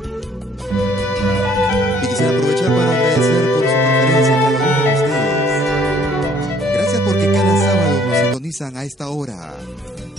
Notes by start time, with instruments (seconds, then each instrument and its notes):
0.71 cello G2, violin B4 D5, viola B4
0.96 violin B4
1.21 cello G2, violin B4
1.45 violin B4 A5
1.70 cello G2, violin B4 G5
1.94 violin B4 F#5
2.18 cello B2, viola G4, violin B4 E5
2.30 violin D5
2.42 violin B4 G5
2.67 cello B2, viola A4, violin B4 F#5
2.92 violin B4 E5
3.16 cello B2, viola G4, violin B4 D5
3.41 violin B4
3.63 cello C3, violin A4 E5, viola C5
4.14 viola A4
4.36 violin A5
4.60 cello C#3, violin A#4 F#5
4.85 violin A4 E5
5.09 cello D3, violin G4 E5, viola B4
5.61 violin G4 D5
6.11 violin F#4
6.24 violin E5
6.35 violin F#5
6.49 violin E5
6.61 cello G2, violin D5
6.86 violin B4
7.11 viola G4, violin D5
7.35 violin B4 A5
7.60 viola B4, violin D5 G5
7.84 violin B4 F#5
8.09 cello B2, violin D5 E5
8.24 violin D5